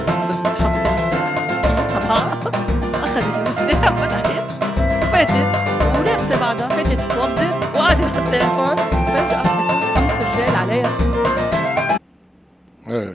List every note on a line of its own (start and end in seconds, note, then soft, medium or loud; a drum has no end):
0.00 0.42 C4 medium
0.00 0.42 E4 medium
0.00 0.42 A4 medium
0.07 0.52 F3 medium
0.07 0.57 F3 medium
0.07 0.19 F4 medium
0.07 0.20 A4 medium
0.07 0.20 C5 medium
0.07 0.20 E5 medium
0.07 pandeiro medium
0.07 tamborim medium
0.07 shaker medium
0.07 surdo medium
0.21 0.32 A4 soft
0.21 0.32 C5 soft
0.21 0.33 E5 medium
0.21 pandeiro soft
0.21 shaker soft
0.33 muted cavaquinho stroke soft
0.33 pandeiro medium
0.45 0.68 C4 medium
0.45 0.68 E4 medium
0.45 0.68 A4 medium
0.45 0.72 A4 medium
0.45 0.71 C5 medium
0.45 0.71 E5 medium
0.45 pandeiro medium
0.45 tamborim medium
0.45 shaker medium
0.59 1.09 C3 medium
0.59 0.93 F3 medium
0.59 1.14 E5 medium
0.59 pandeiro medium
0.59 shaker medium
0.59 surdo loud
0.73 1.08 C4 medium
0.73 1.08 E4 medium
0.73 0.84 A4 soft
0.73 1.09 A4 medium
0.73 0.85 C5 soft
0.73 0.85 E5 medium
0.73 pandeiro soft
0.73 shaker soft
0.85 0.97 F4 soft
0.85 0.98 A4 soft
0.85 0.97 C5 medium
0.85 0.96 E5 medium
0.85 pandeiro medium
0.85 tamborim medium
0.85 shaker medium
0.85 surdo medium
0.97 1.09 E3 medium
0.97 1.11 A4 medium
0.97 1.10 C5 medium
0.97 1.10 E5 medium
0.97 pandeiro medium
0.97 shaker medium
1.11 1.45 D3 medium
1.11 1.61 D3 medium
1.11 1.47 C4 medium
1.11 1.24 D4 medium
1.11 1.47 F4 medium
1.11 1.24 A4 medium
1.11 1.47 A4 medium
1.11 1.24 C5 medium
1.11 1.66 F5 medium
1.11 1.24 F5 medium
1.11 pandeiro medium
1.11 shaker medium
1.11 surdo medium
1.25 1.35 A4 soft
1.25 1.36 C5 soft
1.25 1.36 F5 soft
1.25 pandeiro soft
1.25 shaker soft
1.37 muted cavaquinho stroke soft
1.37 pandeiro medium
1.37 tamborim medium
1.48 1.61 A2 medium
1.48 1.72 C4 medium
1.48 1.73 F4 medium
1.48 1.62 A4 medium
1.48 1.73 A4 medium
1.48 1.62 C5 medium
1.48 1.62 F5 medium
1.48 pandeiro medium
1.48 shaker medium
1.63 1.97 A2 medium
1.63 2.13 A2 medium
1.63 1.88 D4 soft
1.63 1.88 A4 medium
1.63 1.89 C5 soft
1.63 2.16 D5 medium
1.63 1.89 F5 soft
1.63 pandeiro medium
1.63 tamborim medium
1.63 shaker medium
1.63 surdo loud
1.77 1.99 C4 medium
1.77 1.99 F4 medium
1.77 1.99 A4 medium
1.77 pandeiro soft
1.77 tamborim medium
1.77 shaker soft
1.89 2.02 D4 medium
1.89 2.01 A4 medium
1.89 2.01 C5 medium
1.89 2.00 F5 medium
1.89 pandeiro medium
1.89 shaker medium
2.01 2.13 A2 medium
2.01 2.50 G3 medium
2.01 2.50 D4 medium
2.01 2.51 F4 medium
2.01 2.15 A4 soft
2.01 2.15 C5 soft
2.01 2.14 F5 soft
2.01 pandeiro medium
2.01 shaker medium
2.15 2.60 A#2 medium
2.15 2.66 A#2 medium
2.15 2.28 D4 medium
2.15 2.28 A#4 medium
2.15 2.28 D5 medium
2.15 2.28 G5 medium
2.15 pandeiro medium
2.15 tamborim medium
2.15 shaker medium
2.15 surdo medium
2.29 2.40 A#4 soft
2.29 2.40 D5 soft
2.29 2.41 G5 medium
2.29 pandeiro soft
2.29 shaker soft
2.41 muted cavaquinho stroke soft
2.41 pandeiro medium
2.41 shaker medium
2.53 2.76 G3 medium
2.53 2.76 D4 medium
2.53 2.76 F4 medium
2.53 2.80 A#4 medium
2.53 2.79 D5 medium
2.53 2.79 G5 medium
2.53 pandeiro medium
2.53 tamborim medium
2.53 shaker medium
2.68 3.18 F3 medium
2.68 3.01 A#3 medium
2.68 pandeiro medium
2.68 shaker medium
2.68 surdo loud
2.82 3.16 G3 medium
2.82 3.16 D4 medium
2.82 3.17 F4 medium
2.82 2.92 A#4 soft
2.82 2.93 D5 soft
2.82 2.93 G5 soft
2.82 pandeiro soft
2.82 shaker soft
2.93 3.05 D4 medium
2.93 3.05 A#4 medium
2.93 3.05 D5 medium
2.93 3.04 G5 medium
2.93 pandeiro medium
2.93 tamborim medium
2.93 shaker medium
3.05 3.17 A#3 medium
3.05 3.19 A#4 medium
3.05 3.18 D5 medium
3.05 3.18 G5 medium
3.05 pandeiro medium
3.05 shaker medium
3.19 3.53 A#2 medium
3.19 3.70 A#2 medium
3.19 3.55 G3 medium
3.19 3.55 D#4 medium
3.19 3.32 F4 medium
3.19 3.56 F4 medium
3.19 3.32 G4 medium
3.19 3.32 D#5 medium
3.19 3.32 F5 medium
3.19 pandeiro medium
3.19 shaker medium
3.19 surdo medium
3.33 3.44 G4 soft
3.33 3.44 D#5 soft
3.33 3.44 F5 medium
3.33 pandeiro soft
3.33 shaker soft
3.44 muted cavaquinho stroke soft
3.44 pandeiro medium
3.44 tamborim medium
3.44 shaker medium
3.56 3.69 A#2 medium
3.56 3.80 G3 medium
3.56 3.81 D#4 medium
3.56 3.81 F4 medium
3.56 3.71 G4 medium
3.56 3.70 D#5 medium
3.56 3.70 F5 medium
3.56 pandeiro medium
3.56 shaker medium
3.71 4.05 A#2 medium
3.71 4.22 A#2 medium
3.71 3.95 F4 medium
3.71 3.96 G4 medium
3.71 3.96 D#5 medium
3.71 3.96 F5 medium
3.71 pandeiro medium
3.71 tamborim medium
3.71 shaker medium
3.71 surdo loud
3.85 4.07 G3 medium
3.85 4.07 D#4 medium
3.85 4.07 F4 medium
3.85 pandeiro soft
3.85 tamborim medium
3.85 shaker soft
3.96 4.09 F4 medium
3.96 4.09 G4 medium
3.96 4.08 D#5 medium
3.96 4.08 F5 medium
3.96 pandeiro medium
4.09 4.21 A#2 medium
4.09 4.58 G3 medium
4.09 4.59 A#3 medium
4.09 4.59 E4 medium
4.09 4.23 G4 soft
4.09 4.22 D#5 soft
4.09 4.22 F5 soft
4.09 pandeiro medium
4.09 shaker medium
4.23 4.68 C3 medium
4.23 4.74 C3 medium
4.23 4.36 E4 medium
4.23 4.36 A#4 medium
4.23 4.36 C5 medium
4.23 4.36 E5 medium
4.23 pandeiro medium
4.23 tamborim medium
4.23 shaker medium
4.23 surdo medium
4.37 4.47 A#4 soft
4.37 4.48 C5 soft
4.37 4.48 E5 medium
4.37 pandeiro soft
4.37 shaker soft
4.48 muted cavaquinho stroke soft
4.48 pandeiro medium
4.48 shaker medium
4.61 4.85 G3 medium
4.61 4.85 A#3 medium
4.61 4.85 E4 medium
4.61 4.88 A#4 medium
4.61 4.87 C5 medium
4.61 4.87 E5 medium
4.61 pandeiro medium
4.61 tamborim medium
4.61 shaker medium
4.76 5.26 G2 medium
4.76 5.10 C4 medium
4.76 5.30 E5 medium
4.76 pandeiro medium
4.76 shaker medium
4.76 surdo loud
4.89 5.25 G3 medium
4.89 5.25 A#3 medium
4.89 5.25 E4 medium
4.89 5.00 A#4 soft
4.89 5.01 C5 soft
4.89 5.01 E5 medium
4.89 pandeiro soft
4.89 shaker soft
5.01 5.14 E4 soft
5.01 5.13 A#4 medium
5.01 5.13 C5 medium
5.01 5.12 E5 medium
5.01 pandeiro medium
5.01 tamborim medium
5.01 shaker medium
5.01 surdo medium
5.13 5.25 A2 medium
5.13 5.27 A#4 medium
5.13 5.27 C5 medium
5.13 5.26 E5 medium
5.13 pandeiro medium
5.13 shaker medium
5.28 5.62 G2 medium
5.28 5.78 G2 medium
5.28 5.53 F3 medium
5.28 5.53 B3 medium
5.28 5.53 D4 medium
5.28 5.40 F4 medium
5.28 5.40 G4 medium
5.28 5.40 B4 medium
5.28 5.40 D5 medium
5.28 5.82 F5 medium
5.28 pandeiro medium
5.28 shaker medium
5.28 surdo medium
5.41 5.52 G4 soft
5.41 5.53 B4 soft
5.41 5.53 D5 medium
5.41 pandeiro soft
5.41 shaker soft
5.53 muted cavaquinho stroke soft
5.53 pandeiro medium
5.53 tamborim medium
5.65 5.78 D3 medium
5.65 5.89 F3 medium
5.65 5.89 B3 medium
5.65 5.89 D4 medium
5.65 5.79 G4 medium
5.65 5.79 B4 medium
5.65 5.78 D5 medium
5.65 pandeiro medium
5.65 shaker medium
5.80 6.14 D3 medium
5.80 6.30 D3 medium
5.80 6.04 F4 medium
5.80 6.05 G4 soft
5.80 6.05 B4 medium
5.80 6.33 D5 medium
5.80 6.06 D5 medium
5.80 pandeiro medium
5.80 tamborim medium
5.80 shaker medium
5.80 surdo loud
5.94 6.16 F3 medium
5.94 6.16 B3 medium
5.94 6.16 D4 medium
5.94 pandeiro soft
5.94 tamborim medium
5.94 shaker soft
6.05 6.18 F4 medium
6.05 6.18 G4 medium
6.05 6.18 B4 medium
6.05 6.17 D5 medium
6.05 pandeiro medium
6.18 6.30 D3 medium
6.18 6.67 G3 medium
6.18 6.67 C4 medium
6.18 6.67 E4 medium
6.18 6.32 G4 soft
6.18 6.31 B4 soft
6.18 6.31 D5 soft
6.18 pandeiro medium
6.18 shaker medium
6.33 6.77 C3 medium
6.33 6.82 C3 medium
6.33 6.44 E4 medium
6.33 6.45 G4 medium
6.33 6.45 C5 medium
6.33 6.45 E5 medium
6.33 pandeiro medium
6.33 tamborim medium
6.33 shaker medium
6.33 surdo medium
6.46 6.57 G4 soft
6.46 6.58 C5 soft
6.46 6.58 E5 medium
6.46 pandeiro soft
6.46 shaker soft
6.58 muted cavaquinho stroke soft
6.58 pandeiro medium
6.70 6.93 G3 medium
6.70 6.93 C4 medium
6.70 6.93 E4 medium
6.70 6.97 G4 medium
6.70 6.96 C5 medium
6.70 6.96 E5 medium
6.70 pandeiro medium
6.70 tamborim medium
6.70 shaker medium
6.85 7.34 G2 medium
6.85 7.18 C4 medium
6.85 pandeiro medium
6.85 shaker medium
6.85 surdo loud
6.98 7.32 G3 medium
6.98 7.33 C4 medium
6.98 7.33 E4 medium
6.98 7.09 G4 soft
6.98 7.10 C5 soft
6.98 7.10 E5 medium
6.98 pandeiro soft
6.98 shaker soft
7.10 7.22 E4 medium
7.10 7.22 G4 medium
7.10 7.22 C5 medium
7.10 7.21 E5 medium
7.10 pandeiro medium
7.10 tamborim medium
7.22 7.34 C4 medium
7.22 7.36 G4 medium
7.22 7.35 C5 medium
7.22 7.35 E5 medium
7.22 pandeiro medium
7.22 shaker medium
7.36 7.86 C3 medium
7.36 7.59 C3 medium
7.36 7.71 G3 medium
7.36 7.72 C4 medium
7.36 7.48 E4 medium
7.36 7.72 E4 medium
7.36 7.49 G4 medium
7.36 7.49 C5 medium
7.36 7.49 E5 medium
7.36 pandeiro medium
7.36 shaker medium
7.36 surdo medium
7.50 7.62 G4 soft
7.50 7.63 C5 soft
7.50 7.62 E5 soft
7.50 pandeiro soft
7.50 shaker soft
7.62 7.86 C3 medium
7.62 muted cavaquinho stroke soft
7.62 pandeiro medium
7.62 tamborim medium
7.74 7.97 G3 medium
7.74 7.97 C4 medium
7.74 7.97 E4 medium
7.74 7.88 G4 medium
7.74 7.87 C5 medium
7.74 7.87 E5 medium
7.74 pandeiro medium
7.74 shaker medium
7.89 8.38 G2 medium
7.89 8.12 D3 medium
7.89 8.12 E4 soft
7.89 8.13 G4 medium
7.89 8.14 C5 medium
7.89 8.14 E5 soft
7.89 pandeiro medium
7.89 tamborim medium
7.89 shaker medium
7.89 surdo loud
8.02 8.24 G3 medium
8.02 8.24 C4 medium
8.02 8.24 E4 medium
8.02 pandeiro soft
8.02 tamborim medium
8.02 shaker soft
8.14 8.37 E3 medium
8.14 8.26 E4 medium
8.14 8.26 G4 medium
8.14 8.25 C5 medium
8.14 8.25 E5 medium
8.14 pandeiro medium
8.25 8.75 C4 medium
8.25 8.75 E4 medium
8.25 8.39 G4 soft
8.25 8.75 A4 medium
8.25 8.39 C5 soft
8.25 8.39 E5 soft
8.25 pandeiro medium
8.25 shaker medium
8.40 8.84 F3 loud
8.40 8.90 F3 medium
8.40 8.52 F4 medium
8.40 8.53 A4 medium
8.40 8.53 C5 medium
8.40 8.53 E5 medium
8.40 pandeiro medium
8.40 tamborim medium
8.40 shaker medium
8.40 surdo medium
8.54 8.65 A4 soft
8.54 8.66 C5 soft
8.54 8.66 E5 soft
8.54 pandeiro soft
8.54 shaker soft
8.65 muted cavaquinho stroke soft
8.65 pandeiro medium
8.65 shaker medium
8.77 9.01 C4 medium
8.77 9.01 E4 medium
8.77 9.01 A4 medium
8.77 9.05 A4 medium
8.77 9.04 C5 medium
8.77 9.04 E5 medium
8.77 pandeiro medium
8.77 tamborim medium
8.77 shaker medium
8.92 9.42 C3 medium
8.92 9.25 F3 medium
8.92 9.46 G5 medium
8.92 pandeiro medium
8.92 shaker medium
8.92 surdo loud
9.06 9.41 C4 medium
9.06 9.41 E4 medium
9.06 9.41 A4 medium
9.06 9.17 A4 soft
9.06 9.18 C5 soft
9.06 9.18 E5 medium
9.06 pandeiro soft
9.06 shaker soft
9.18 9.30 F4 medium
9.18 9.30 A4 medium
9.18 9.30 C5 medium
9.18 9.29 E5 medium
9.18 pandeiro medium
9.18 tamborim medium
9.29 9.41 F3 medium
9.29 9.43 A4 medium
9.29 9.43 C5 medium
9.29 9.42 E5 medium
9.29 pandeiro medium
9.29 shaker medium
9.44 9.93 F3 medium
9.44 9.77 F3 medium
9.44 9.79 C4 medium
9.44 9.79 D4 medium
9.44 9.56 F4 medium
9.44 9.56 A4 medium
9.44 9.79 A4 medium
9.44 9.57 C5 medium
9.44 9.57 D5 medium
9.44 9.98 A5 loud
9.44 pandeiro medium
9.44 shaker medium
9.44 surdo medium
9.58 9.69 A4 soft
9.58 9.70 C5 soft
9.58 9.70 D5 medium
9.58 pandeiro soft
9.58 shaker soft
9.69 muted cavaquinho stroke soft
9.69 pandeiro medium
9.69 tamborim medium
9.69 shaker medium
9.81 9.93 A2 medium
9.81 10.04 C4 medium
9.81 10.04 D4 medium
9.81 10.04 A4 medium
9.81 9.95 A4 medium
9.81 9.95 C5 medium
9.81 9.94 D5 medium
9.81 pandeiro medium
9.81 shaker medium
9.95 10.29 A2 loud
9.95 10.32 F3 medium
9.95 10.20 F4 medium
9.95 10.21 A4 medium
9.95 10.22 C5 medium
9.95 10.22 D5 medium
9.95 10.48 F5 medium
9.95 pandeiro medium
9.95 tamborim medium
9.95 shaker medium
9.95 surdo loud
10.09 10.32 C4 medium
10.09 10.32 D4 medium
10.09 10.32 A4 medium
10.09 pandeiro soft
10.09 tamborim medium
10.09 shaker soft
10.21 10.34 F4 medium
10.21 10.34 A4 medium
10.21 10.33 C5 medium
10.21 10.33 D5 medium
10.21 pandeiro medium
10.33 10.45 A2 medium
10.33 10.82 F3 medium
10.33 10.82 C4 medium
10.33 10.82 D4 medium
10.33 10.47 A4 soft
10.33 10.47 C5 soft
10.33 10.46 D5 medium
10.33 pandeiro medium
10.33 shaker medium
10.47 10.97 A#2 medium
10.47 10.92 A#2 medium
10.47 10.60 D4 medium
10.47 10.60 A#4 medium
10.47 10.61 C5 medium
10.47 10.61 D5 medium
10.47 pandeiro medium
10.47 tamborim medium
10.47 shaker medium
10.47 surdo medium
10.61 10.73 A#4 soft
10.61 10.73 C5 soft
10.61 10.73 D5 medium
10.61 pandeiro soft
10.61 shaker soft
10.72 muted cavaquinho stroke soft
10.72 pandeiro medium
10.84 10.99 F3 medium
10.84 11.21 C4 medium
10.84 11.21 D4 medium
10.84 11.11 A#4 medium
10.84 11.11 C5 medium
10.84 11.11 D5 medium
10.84 pandeiro medium
10.84 tamborim medium
10.84 shaker medium
10.99 11.24 F3 medium
10.99 11.33 A#3 medium
10.99 pandeiro medium
10.99 shaker medium
10.99 surdo loud
11.13 11.26 A#4 medium
11.13 11.24 A#4 soft
11.13 11.25 C5 soft
11.13 11.25 D5 medium
11.13 pandeiro soft
11.13 shaker soft
11.25 11.47 F3 medium
11.25 11.47 C4 medium
11.25 11.37 D4 soft
11.25 11.47 D4 medium
11.25 11.37 A#4 medium
11.25 11.38 C5 medium
11.25 11.36 C5 medium
11.25 11.35 D5 medium
11.25 pandeiro medium
11.25 tamborim medium
11.37 11.49 A#2 medium
11.37 11.50 A#4 medium
11.37 11.50 C5 medium
11.37 11.50 D5 medium
11.37 11.53 D#5 medium
11.37 pandeiro medium
11.37 shaker medium
11.51 11.98 C3 medium
11.51 11.84 C3 medium
11.51 11.86 G3 medium
11.51 11.86 A3 medium
11.51 11.64 E4 medium
11.51 11.86 E4 medium
11.51 11.64 A4 medium
11.51 11.64 C5 medium
11.51 11.67 E5 medium
11.51 11.63 E5 medium
11.51 pandeiro medium
11.51 shaker medium
11.51 surdo medium
11.64 11.76 A4 soft
11.64 11.76 C5 soft
11.64 11.76 E5 medium
11.64 11.78 F5 medium
11.64 pandeiro soft
11.64 shaker soft
11.77 11.91 G5 loud
11.77 muted cavaquinho stroke soft
11.77 pandeiro medium
11.77 tamborim medium
11.77 shaker medium
11.88 11.98 G3 medium
11.88 11.98 A3 medium
11.88 11.98 E4 medium
11.88 11.98 A4 medium
11.88 11.98 C5 medium
11.88 11.98 E5 medium
11.88 11.98 G#5 medium
11.88 pandeiro medium
11.88 shaker medium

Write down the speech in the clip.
بت- بتحط ال- الكي تبعها واخذت المفتاح فتحت وفاتت. ولابسة بعدها فاتت توضت وقعدت على التليفون. فجأة بفوت خمس رجال عليها إيه.